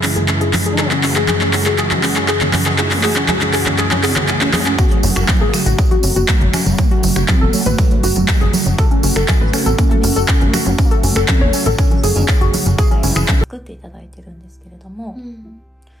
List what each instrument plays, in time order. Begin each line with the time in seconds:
Already playing: analog synth pad F#2 C#3 E3 G#3 E4
0.03 synth pluck C#4, clap, open hi-hat
0.16 synth pluck G#4, closed hi-hat, low conga
0.28 synth pluck C#4, clap, closed hi-hat
0.41 synth pluck G#4, closed hi-hat
0.53 synth pluck C#4, clap, open hi-hat, high conga
0.66 synth pluck G#4, closed hi-hat
0.78 analog synth pad F#4, synth pluck G#4, clap, closed hi-hat
0.91 synth pluck C#4, clap, closed hi-hat
1.03 synth pluck C#4, clap, open hi-hat
1.16 synth pluck G#4, clap, closed hi-hat
1.28 synth pluck G#4, clap, closed hi-hat, high conga
1.41 synth pluck C#4, clap
1.53 synth pluck C#4, clap, open hi-hat
1.66 synth pluck G#4, clap, closed hi-hat
1.78 synth pluck G#4, clap, closed hi-hat
1.91 synth pluck C#4, clap, closed hi-hat, high conga
2.03 synth pluck C#4, clap, open hi-hat
2.16 synth pluck G#4, clap, closed hi-hat
2.28 synth pluck G#4, clap, closed hi-hat
2.41 synth pluck C#4, clap, closed hi-hat, low conga
2.53 synth pluck C#4, clap, open hi-hat, high conga
2.66 synth pluck G#4, clap
2.78 synth pluck G#4, clap, closed hi-hat
2.91 synth pluck C#4, clap, open hi-hat
3.03 synth pluck G#4, clap, open hi-hat
3.16 synth pluck C#4, clap, closed hi-hat
3.28 synth pluck G#4, clap, closed hi-hat, high conga
3.41 synth pluck C#4, clap, closed hi-hat
3.53 synth pluck G#4, clap, open hi-hat
3.66 synth pluck C#4, clap, low conga
3.78 synth pluck G#4, clap, closed hi-hat
3.91 synth pluck C#4, clap, closed hi-hat, high conga
4.03 synth pluck G#4, clap, open hi-hat
4.16 synth pluck C#4, clap, low conga
4.28 synth pluck G#4, clap, closed hi-hat
4.41 synth pluck C#4, clap, closed hi-hat
4.53 synth pluck G#4, clap, open hi-hat, high conga
4.66 synth pluck C#4, clap, closed hi-hat
4.78 analog synth pad C#3 F#3 A3 F#4, synth pluck F#4, kick, closed hi-hat, tambourine
4.91 synth pluck F#3, closed hi-hat
5.03 analog synth bass F#1, synth pluck F#3, open hi-hat, tambourine
5.16 analog synth bass F#1, synth pluck F#4, finger snap, closed hi-hat, tambourine
5.28 synth pluck F#3, kick, clap, closed hi-hat, tambourine, high conga
5.41 analog synth bass A1, synth pluck G#4
5.54 synth pluck F#3, finger snap, open hi-hat, tambourine
5.66 analog synth bass A1, synth pluck F#4, closed hi-hat, tambourine
5.79 synth pluck F#3, kick, closed hi-hat, tambourine
5.91 synth pluck F#4, closed hi-hat, high conga
6.03 analog synth bass F#1, synth pluck F#3, open hi-hat, tambourine
6.16 analog synth bass F#1, synth pluck F#4, closed hi-hat, tambourine
6.28 synth pluck F#3, kick, clap, closed hi-hat, tambourine
6.41 analog synth bass F#1, synth pluck F#3, closed hi-hat, low conga
6.53 synth pluck C#4, finger snap, open hi-hat, tambourine, high conga
6.66 analog synth bass F#1, synth pluck F#3, closed hi-hat, tambourine
6.78 synth pluck F#3, kick, closed hi-hat, tambourine
6.91 synth pluck F#4, closed hi-hat
7.03 analog synth bass F#1, synth pluck F#3, open hi-hat, tambourine
7.16 analog synth bass F#1, synth pluck F#4, finger snap, closed hi-hat, tambourine
7.28 synth pluck F#3, kick, clap, closed hi-hat, tambourine, high conga
7.41 analog synth bass E1, synth pluck A4
7.53 synth pluck F#3, open hi-hat, tambourine
7.66 analog synth bass A1, synth pluck B4, closed hi-hat, tambourine, low conga
7.78 synth pluck F#3, kick, closed hi-hat, tambourine
7.91 synth pluck F#3, closed hi-hat, high conga
8.03 analog synth bass F#1, synth pluck F#4, open hi-hat, tambourine
8.16 analog synth bass F#1, synth pluck F#3, closed hi-hat, tambourine, low conga
8.28 synth pluck F#3, kick, clap, closed hi-hat, tambourine
8.41 analog synth bass F#1, synth pluck G#4, closed hi-hat
8.53 synth pluck F#3, open hi-hat, tambourine, high conga
8.66 analog synth bass F#1, synth pluck F#3, closed hi-hat, tambourine
8.78 synth pluck A4, kick, closed hi-hat, tambourine
8.91 synth pluck C#4, closed hi-hat
9.03 analog synth bass F#1, synth pluck C#4, open hi-hat, tambourine
9.16 analog synth bass F#1, synth pluck A4, finger snap, closed hi-hat, tambourine
9.28 synth pluck C#4, kick, clap, closed hi-hat, tambourine, high conga
9.41 analog synth bass A1, synth pluck B4
9.53 synth pluck C#4, finger snap, open hi-hat, tambourine
9.66 analog synth bass A1, synth pluck A4, closed hi-hat, tambourine
9.78 synth pluck C#4, kick, closed hi-hat, tambourine
9.91 synth pluck A4, closed hi-hat, high conga
10.04 analog synth bass F#1, synth pluck C#4, open hi-hat, tambourine
10.16 analog synth bass F#1, synth pluck A4, closed hi-hat, tambourine
10.28 synth pluck C#4, kick, clap, closed hi-hat, tambourine
10.41 analog synth bass F#1, synth pluck C#4, closed hi-hat, low conga
10.54 synth pluck F#4, finger snap, open hi-hat, tambourine, high conga
10.66 analog synth bass F#1, synth pluck C#4, closed hi-hat, tambourine
10.78 synth pluck C#4, kick, closed hi-hat, tambourine
10.91 synth pluck A4, closed hi-hat
11.03 analog synth bass F#1, synth pluck C#4, open hi-hat, tambourine
11.15 analog synth bass F#1, synth pluck A4, finger snap, tambourine
11.28 synth pluck C#4, kick, clap, closed hi-hat, tambourine, high conga
11.41 analog synth bass E1, synth pluck C#5
11.53 synth pluck C#4, open hi-hat, tambourine
11.66 analog synth bass A1, synth pluck A4, closed hi-hat, tambourine, low conga
11.78 synth pluck C#4, kick, closed hi-hat, tambourine
11.91 synth pluck C#4, closed hi-hat, high conga
12.03 analog synth bass F#1, synth pluck G#4, open hi-hat, tambourine
12.16 analog synth bass F#1, synth pluck C#4, closed hi-hat, tambourine, low conga
12.28 synth pluck C#4, kick, clap, closed hi-hat, tambourine
12.41 analog synth bass F#1, synth pluck F#4, closed hi-hat
12.53 synth pluck C#4, open hi-hat, tambourine, high conga
12.66 analog synth bass F#1, synth pluck C#4, closed hi-hat, tambourine
12.78 analog synth pad E3 G#3 E4, synth pluck G#4, kick, closed hi-hat, tambourine
12.91 synth pluck C#4, closed hi-hat
13.03 analog synth bass F#1, synth pluck C#4, open hi-hat, tambourine
13.15 analog synth bass F#1, synth pluck G#4, finger snap, closed hi-hat, tambourine
13.28 synth pluck C#4, kick, clap, closed hi-hat, high conga